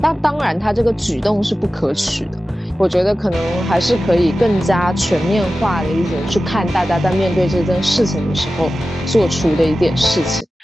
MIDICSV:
0, 0, Header, 1, 6, 480
1, 0, Start_track
1, 0, Key_signature, 0, "minor"
1, 0, Tempo, 419287
1, 1890, Time_signature, 4, 2, 24, 8
1, 11913, End_track
2, 0, Start_track
2, 0, Title_t, "Honky-tonk piano"
2, 0, Program_c, 0, 3
2, 11471, Note_on_c, 0, 69, 108
2, 11487, Note_on_c, 0, 76, 103
2, 11487, Note_on_c, 0, 81, 117
2, 11489, Note_on_c, 0, 72, 107
2, 11675, Note_off_c, 0, 69, 0
2, 11683, Note_off_c, 0, 72, 0
2, 11683, Note_off_c, 0, 76, 0
2, 11683, Note_off_c, 0, 81, 0
2, 11731, Note_on_c, 0, 69, 80
2, 11733, Note_on_c, 0, 72, 79
2, 11737, Note_on_c, 0, 76, 78
2, 11739, Note_on_c, 0, 79, 88
2, 11913, Note_off_c, 0, 69, 0
2, 11913, Note_off_c, 0, 72, 0
2, 11913, Note_off_c, 0, 76, 0
2, 11913, Note_off_c, 0, 79, 0
2, 11913, End_track
3, 0, Start_track
3, 0, Title_t, "Overdriven electric guitar"
3, 0, Program_c, 1, 29
3, 3852, Note_on_c, 1, 64, 92
3, 5738, Note_off_c, 1, 64, 0
3, 5766, Note_on_c, 1, 64, 91
3, 7653, Note_off_c, 1, 64, 0
3, 7654, Note_on_c, 1, 59, 91
3, 7657, Note_on_c, 1, 62, 101
3, 9563, Note_off_c, 1, 59, 0
3, 9564, Note_off_c, 1, 62, 0
3, 9596, Note_on_c, 1, 60, 90
3, 9597, Note_on_c, 1, 57, 95
3, 11490, Note_off_c, 1, 60, 0
3, 11491, Note_off_c, 1, 57, 0
3, 11913, End_track
4, 0, Start_track
4, 0, Title_t, "Distorted electric guitar"
4, 0, Program_c, 2, 30
4, 3805, Note_on_c, 2, 52, 78
4, 3809, Note_on_c, 2, 55, 86
4, 3815, Note_on_c, 2, 59, 81
4, 4033, Note_off_c, 2, 52, 0
4, 4035, Note_off_c, 2, 55, 0
4, 4039, Note_off_c, 2, 59, 0
4, 4055, Note_on_c, 2, 52, 60
4, 4056, Note_on_c, 2, 55, 63
4, 4269, Note_off_c, 2, 52, 0
4, 4269, Note_off_c, 2, 55, 0
4, 4286, Note_on_c, 2, 52, 76
4, 4288, Note_on_c, 2, 55, 84
4, 4294, Note_on_c, 2, 59, 79
4, 4514, Note_off_c, 2, 52, 0
4, 4515, Note_off_c, 2, 55, 0
4, 4518, Note_off_c, 2, 59, 0
4, 4531, Note_on_c, 2, 52, 68
4, 4538, Note_on_c, 2, 55, 71
4, 4747, Note_off_c, 2, 52, 0
4, 4750, Note_off_c, 2, 55, 0
4, 4779, Note_on_c, 2, 52, 62
4, 4783, Note_on_c, 2, 55, 71
4, 4991, Note_off_c, 2, 52, 0
4, 4993, Note_off_c, 2, 55, 0
4, 5018, Note_on_c, 2, 52, 88
4, 5025, Note_on_c, 2, 55, 90
4, 5032, Note_on_c, 2, 59, 86
4, 5240, Note_off_c, 2, 52, 0
4, 5244, Note_off_c, 2, 55, 0
4, 5247, Note_off_c, 2, 59, 0
4, 5258, Note_on_c, 2, 52, 64
4, 5260, Note_on_c, 2, 55, 68
4, 5471, Note_off_c, 2, 52, 0
4, 5472, Note_off_c, 2, 55, 0
4, 5511, Note_on_c, 2, 52, 65
4, 5513, Note_on_c, 2, 55, 68
4, 5718, Note_off_c, 2, 52, 0
4, 5719, Note_off_c, 2, 55, 0
4, 5733, Note_on_c, 2, 52, 82
4, 5733, Note_on_c, 2, 55, 81
4, 5743, Note_on_c, 2, 59, 87
4, 5958, Note_off_c, 2, 52, 0
4, 5958, Note_off_c, 2, 55, 0
4, 5964, Note_off_c, 2, 59, 0
4, 5978, Note_on_c, 2, 52, 67
4, 5983, Note_on_c, 2, 55, 72
4, 6185, Note_off_c, 2, 52, 0
4, 6194, Note_off_c, 2, 55, 0
4, 6199, Note_on_c, 2, 52, 85
4, 6211, Note_on_c, 2, 55, 86
4, 6215, Note_on_c, 2, 59, 91
4, 6432, Note_off_c, 2, 52, 0
4, 6438, Note_off_c, 2, 55, 0
4, 6440, Note_off_c, 2, 59, 0
4, 6454, Note_on_c, 2, 52, 64
4, 6463, Note_on_c, 2, 55, 72
4, 6670, Note_off_c, 2, 52, 0
4, 6675, Note_off_c, 2, 55, 0
4, 6692, Note_on_c, 2, 55, 65
4, 6694, Note_on_c, 2, 52, 69
4, 6909, Note_off_c, 2, 55, 0
4, 6910, Note_off_c, 2, 52, 0
4, 6933, Note_on_c, 2, 52, 78
4, 6938, Note_on_c, 2, 55, 87
4, 6944, Note_on_c, 2, 59, 86
4, 7155, Note_off_c, 2, 52, 0
4, 7162, Note_off_c, 2, 55, 0
4, 7165, Note_off_c, 2, 59, 0
4, 7169, Note_on_c, 2, 52, 68
4, 7180, Note_on_c, 2, 55, 67
4, 7388, Note_off_c, 2, 52, 0
4, 7393, Note_off_c, 2, 55, 0
4, 7431, Note_on_c, 2, 52, 65
4, 7437, Note_on_c, 2, 55, 73
4, 7639, Note_off_c, 2, 52, 0
4, 7642, Note_off_c, 2, 55, 0
4, 7662, Note_on_c, 2, 43, 83
4, 7671, Note_on_c, 2, 50, 82
4, 7674, Note_on_c, 2, 55, 95
4, 7885, Note_off_c, 2, 43, 0
4, 7889, Note_off_c, 2, 50, 0
4, 7891, Note_off_c, 2, 55, 0
4, 7899, Note_on_c, 2, 43, 67
4, 7911, Note_on_c, 2, 50, 70
4, 8114, Note_off_c, 2, 43, 0
4, 8119, Note_off_c, 2, 50, 0
4, 8136, Note_on_c, 2, 43, 83
4, 8140, Note_on_c, 2, 50, 82
4, 8149, Note_on_c, 2, 55, 89
4, 8362, Note_off_c, 2, 43, 0
4, 8364, Note_off_c, 2, 50, 0
4, 8368, Note_off_c, 2, 55, 0
4, 8378, Note_on_c, 2, 43, 69
4, 8379, Note_on_c, 2, 50, 76
4, 8593, Note_off_c, 2, 43, 0
4, 8594, Note_off_c, 2, 50, 0
4, 8637, Note_on_c, 2, 43, 61
4, 8648, Note_on_c, 2, 50, 75
4, 8843, Note_off_c, 2, 43, 0
4, 8849, Note_off_c, 2, 50, 0
4, 8863, Note_on_c, 2, 43, 86
4, 8869, Note_on_c, 2, 55, 83
4, 8873, Note_on_c, 2, 50, 87
4, 9086, Note_off_c, 2, 43, 0
4, 9089, Note_off_c, 2, 55, 0
4, 9091, Note_off_c, 2, 50, 0
4, 9108, Note_on_c, 2, 43, 70
4, 9123, Note_on_c, 2, 50, 75
4, 9319, Note_off_c, 2, 43, 0
4, 9327, Note_off_c, 2, 50, 0
4, 9364, Note_on_c, 2, 43, 59
4, 9368, Note_on_c, 2, 50, 76
4, 9567, Note_off_c, 2, 43, 0
4, 9569, Note_off_c, 2, 50, 0
4, 9597, Note_on_c, 2, 41, 83
4, 9598, Note_on_c, 2, 48, 84
4, 9604, Note_on_c, 2, 53, 86
4, 9813, Note_off_c, 2, 41, 0
4, 9814, Note_off_c, 2, 48, 0
4, 9817, Note_off_c, 2, 53, 0
4, 9841, Note_on_c, 2, 41, 63
4, 9845, Note_on_c, 2, 48, 77
4, 10045, Note_off_c, 2, 41, 0
4, 10047, Note_off_c, 2, 48, 0
4, 10081, Note_on_c, 2, 41, 75
4, 10085, Note_on_c, 2, 48, 79
4, 10094, Note_on_c, 2, 53, 77
4, 10295, Note_off_c, 2, 41, 0
4, 10297, Note_off_c, 2, 48, 0
4, 10301, Note_off_c, 2, 53, 0
4, 10327, Note_on_c, 2, 41, 67
4, 10335, Note_on_c, 2, 48, 77
4, 10528, Note_off_c, 2, 41, 0
4, 10532, Note_off_c, 2, 48, 0
4, 10546, Note_on_c, 2, 41, 66
4, 10555, Note_on_c, 2, 48, 75
4, 10758, Note_off_c, 2, 41, 0
4, 10762, Note_off_c, 2, 48, 0
4, 10777, Note_on_c, 2, 41, 87
4, 10787, Note_on_c, 2, 53, 93
4, 10788, Note_on_c, 2, 48, 83
4, 11002, Note_off_c, 2, 41, 0
4, 11007, Note_off_c, 2, 53, 0
4, 11008, Note_off_c, 2, 48, 0
4, 11026, Note_on_c, 2, 41, 61
4, 11032, Note_on_c, 2, 48, 74
4, 11237, Note_off_c, 2, 41, 0
4, 11240, Note_off_c, 2, 48, 0
4, 11261, Note_on_c, 2, 41, 63
4, 11267, Note_on_c, 2, 48, 70
4, 11474, Note_off_c, 2, 41, 0
4, 11477, Note_off_c, 2, 48, 0
4, 11499, Note_on_c, 2, 45, 85
4, 11503, Note_on_c, 2, 52, 90
4, 11513, Note_on_c, 2, 57, 102
4, 11521, Note_on_c, 2, 60, 98
4, 11529, Note_on_c, 2, 64, 85
4, 11913, Note_off_c, 2, 45, 0
4, 11913, Note_off_c, 2, 52, 0
4, 11913, Note_off_c, 2, 57, 0
4, 11913, Note_off_c, 2, 60, 0
4, 11913, Note_off_c, 2, 64, 0
4, 11913, End_track
5, 0, Start_track
5, 0, Title_t, "Picked electric bass"
5, 0, Program_c, 3, 34
5, 0, Note_on_c, 3, 33, 86
5, 184, Note_off_c, 3, 33, 0
5, 210, Note_on_c, 3, 33, 78
5, 431, Note_off_c, 3, 33, 0
5, 445, Note_on_c, 3, 33, 79
5, 669, Note_off_c, 3, 33, 0
5, 684, Note_on_c, 3, 28, 80
5, 908, Note_off_c, 3, 28, 0
5, 917, Note_on_c, 3, 33, 82
5, 1144, Note_off_c, 3, 33, 0
5, 1161, Note_on_c, 3, 33, 79
5, 1386, Note_off_c, 3, 33, 0
5, 1398, Note_on_c, 3, 33, 85
5, 1624, Note_off_c, 3, 33, 0
5, 1631, Note_on_c, 3, 33, 80
5, 1860, Note_off_c, 3, 33, 0
5, 1876, Note_on_c, 3, 33, 82
5, 2103, Note_off_c, 3, 33, 0
5, 2126, Note_on_c, 3, 43, 83
5, 2349, Note_off_c, 3, 43, 0
5, 2367, Note_on_c, 3, 33, 79
5, 2589, Note_off_c, 3, 33, 0
5, 2610, Note_on_c, 3, 33, 81
5, 2831, Note_off_c, 3, 33, 0
5, 2850, Note_on_c, 3, 33, 81
5, 3071, Note_off_c, 3, 33, 0
5, 3087, Note_on_c, 3, 40, 78
5, 3309, Note_off_c, 3, 40, 0
5, 3332, Note_on_c, 3, 33, 78
5, 3552, Note_off_c, 3, 33, 0
5, 3566, Note_on_c, 3, 38, 84
5, 3789, Note_off_c, 3, 38, 0
5, 3814, Note_on_c, 3, 28, 86
5, 4033, Note_off_c, 3, 28, 0
5, 4050, Note_on_c, 3, 28, 76
5, 4271, Note_off_c, 3, 28, 0
5, 4280, Note_on_c, 3, 28, 82
5, 4506, Note_off_c, 3, 28, 0
5, 4526, Note_on_c, 3, 35, 72
5, 4749, Note_off_c, 3, 35, 0
5, 4776, Note_on_c, 3, 28, 79
5, 4995, Note_off_c, 3, 28, 0
5, 5018, Note_on_c, 3, 28, 77
5, 5236, Note_off_c, 3, 28, 0
5, 5263, Note_on_c, 3, 28, 84
5, 5479, Note_off_c, 3, 28, 0
5, 5501, Note_on_c, 3, 28, 82
5, 5718, Note_off_c, 3, 28, 0
5, 5734, Note_on_c, 3, 28, 82
5, 5954, Note_off_c, 3, 28, 0
5, 5973, Note_on_c, 3, 38, 84
5, 6194, Note_off_c, 3, 38, 0
5, 6209, Note_on_c, 3, 28, 85
5, 6432, Note_off_c, 3, 28, 0
5, 6453, Note_on_c, 3, 28, 79
5, 6674, Note_off_c, 3, 28, 0
5, 6689, Note_on_c, 3, 28, 83
5, 6913, Note_off_c, 3, 28, 0
5, 6939, Note_on_c, 3, 35, 85
5, 7158, Note_off_c, 3, 35, 0
5, 7184, Note_on_c, 3, 28, 88
5, 7401, Note_off_c, 3, 28, 0
5, 7418, Note_on_c, 3, 33, 87
5, 7638, Note_off_c, 3, 33, 0
5, 7655, Note_on_c, 3, 31, 82
5, 7876, Note_off_c, 3, 31, 0
5, 7915, Note_on_c, 3, 31, 84
5, 8127, Note_off_c, 3, 31, 0
5, 8137, Note_on_c, 3, 31, 85
5, 8358, Note_off_c, 3, 31, 0
5, 8399, Note_on_c, 3, 38, 78
5, 8610, Note_off_c, 3, 38, 0
5, 8621, Note_on_c, 3, 31, 84
5, 8840, Note_off_c, 3, 31, 0
5, 8868, Note_on_c, 3, 31, 79
5, 9084, Note_off_c, 3, 31, 0
5, 9104, Note_on_c, 3, 31, 81
5, 9322, Note_off_c, 3, 31, 0
5, 9353, Note_on_c, 3, 31, 82
5, 9567, Note_off_c, 3, 31, 0
5, 9591, Note_on_c, 3, 29, 85
5, 9806, Note_off_c, 3, 29, 0
5, 9843, Note_on_c, 3, 38, 82
5, 10052, Note_off_c, 3, 38, 0
5, 10068, Note_on_c, 3, 29, 81
5, 10284, Note_off_c, 3, 29, 0
5, 10312, Note_on_c, 3, 29, 77
5, 10526, Note_off_c, 3, 29, 0
5, 10551, Note_on_c, 3, 29, 80
5, 10765, Note_off_c, 3, 29, 0
5, 10775, Note_on_c, 3, 36, 80
5, 10997, Note_off_c, 3, 36, 0
5, 11023, Note_on_c, 3, 29, 83
5, 11241, Note_off_c, 3, 29, 0
5, 11255, Note_on_c, 3, 35, 84
5, 11476, Note_off_c, 3, 35, 0
5, 11504, Note_on_c, 3, 33, 88
5, 11678, Note_off_c, 3, 33, 0
5, 11741, Note_on_c, 3, 33, 87
5, 11913, Note_off_c, 3, 33, 0
5, 11913, End_track
6, 0, Start_track
6, 0, Title_t, "Cajon"
6, 457, Note_on_c, 9, 38, 100
6, 571, Note_off_c, 9, 38, 0
6, 918, Note_on_c, 9, 36, 100
6, 1033, Note_off_c, 9, 36, 0
6, 1159, Note_on_c, 9, 36, 72
6, 1273, Note_off_c, 9, 36, 0
6, 1402, Note_on_c, 9, 38, 100
6, 1516, Note_off_c, 9, 38, 0
6, 1881, Note_on_c, 9, 36, 101
6, 1996, Note_off_c, 9, 36, 0
6, 2375, Note_on_c, 9, 38, 100
6, 2490, Note_off_c, 9, 38, 0
6, 2848, Note_on_c, 9, 36, 98
6, 2962, Note_off_c, 9, 36, 0
6, 3090, Note_on_c, 9, 36, 76
6, 3205, Note_off_c, 9, 36, 0
6, 3351, Note_on_c, 9, 38, 100
6, 3466, Note_off_c, 9, 38, 0
6, 3814, Note_on_c, 9, 36, 97
6, 3928, Note_off_c, 9, 36, 0
6, 4311, Note_on_c, 9, 38, 104
6, 4426, Note_off_c, 9, 38, 0
6, 4774, Note_on_c, 9, 36, 97
6, 4888, Note_off_c, 9, 36, 0
6, 5014, Note_on_c, 9, 36, 70
6, 5128, Note_off_c, 9, 36, 0
6, 5278, Note_on_c, 9, 38, 105
6, 5393, Note_off_c, 9, 38, 0
6, 5735, Note_on_c, 9, 36, 99
6, 5850, Note_off_c, 9, 36, 0
6, 6227, Note_on_c, 9, 38, 95
6, 6342, Note_off_c, 9, 38, 0
6, 6695, Note_on_c, 9, 36, 98
6, 6809, Note_off_c, 9, 36, 0
6, 6936, Note_on_c, 9, 36, 77
6, 7050, Note_off_c, 9, 36, 0
6, 7195, Note_on_c, 9, 38, 105
6, 7309, Note_off_c, 9, 38, 0
6, 7656, Note_on_c, 9, 36, 99
6, 7770, Note_off_c, 9, 36, 0
6, 8153, Note_on_c, 9, 38, 100
6, 8267, Note_off_c, 9, 38, 0
6, 8622, Note_on_c, 9, 36, 100
6, 8737, Note_off_c, 9, 36, 0
6, 8866, Note_on_c, 9, 36, 75
6, 8981, Note_off_c, 9, 36, 0
6, 9132, Note_on_c, 9, 38, 99
6, 9246, Note_off_c, 9, 38, 0
6, 9590, Note_on_c, 9, 36, 99
6, 9705, Note_off_c, 9, 36, 0
6, 10088, Note_on_c, 9, 38, 96
6, 10202, Note_off_c, 9, 38, 0
6, 10546, Note_on_c, 9, 36, 107
6, 10661, Note_off_c, 9, 36, 0
6, 10782, Note_on_c, 9, 36, 72
6, 10897, Note_off_c, 9, 36, 0
6, 11033, Note_on_c, 9, 38, 98
6, 11147, Note_off_c, 9, 38, 0
6, 11496, Note_on_c, 9, 36, 110
6, 11610, Note_off_c, 9, 36, 0
6, 11913, End_track
0, 0, End_of_file